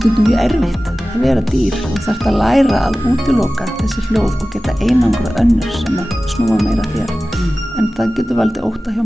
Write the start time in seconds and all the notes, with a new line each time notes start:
0.01 G#3 G4 F5 D#6, finger snap
0.26 F2 F6, kick
0.50 F3 G#3 G4 F5, kick
0.62 F3
0.74 kick
0.86 F2
0.99 F2 G#3 G4 F5, finger snap
1.23 D2
1.47 D#2, kick, crash
1.72 A#3 G#4 D#5
1.84 D#2
1.96 F6, finger snap
2.20 D#2 A#3 G#4 D#5 D#6, kick
2.69 A#1 A#3 G#4 C#5 D#6, kick
2.94 D#2, finger snap
3.18 C#2 C#4 F4 D#5 C#6
3.43 closed hi-hat
3.55 closed hi-hat
3.67 C#4 F4 C5 C#6, closed hi-hat
3.79 C#2, kick, closed hi-hat
3.91 F6, finger snap, closed hi-hat
4.03 closed hi-hat
4.16 C#2 C#4 F4 D#5 C#6, kick, closed hi-hat
4.28 closed hi-hat
4.40 closed hi-hat
4.52 closed hi-hat
4.64 C#2 C#4 F4 D#5, kick, closed hi-hat
4.77 closed hi-hat
4.89 A#1, finger snap, closed hi-hat
5.01 closed hi-hat
5.13 D2 C#4 F4 D#5, closed hi-hat
5.25 closed hi-hat
5.38 D#2 D#3 A#3 G#4, kick, closed hi-hat
5.50 closed hi-hat
5.62 A#3 G#4 D#5, closed hi-hat
5.74 D#2, closed hi-hat
5.86 F6, finger snap, closed hi-hat
5.98 closed hi-hat
6.11 D#2 A#3 G#4 C#5 D#6, kick, closed hi-hat
6.23 closed hi-hat
6.35 closed hi-hat
6.48 closed hi-hat
6.59 A#1 A#3 G#4 D#5 D#6, kick, closed hi-hat
6.72 closed hi-hat
6.84 D#2, finger snap, closed hi-hat
6.96 closed hi-hat
7.08 E2 A#3 G#4 D#5 C#6, closed hi-hat
7.21 closed hi-hat
7.32 F6, kick, snare
7.57 F6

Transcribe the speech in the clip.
stundum mjög erfitt að vera dýr og þarf að læra að útiloka þessi hljóð og geta einangra önnur sem að snúa meira þér Mm. en það getur valdið óta hjá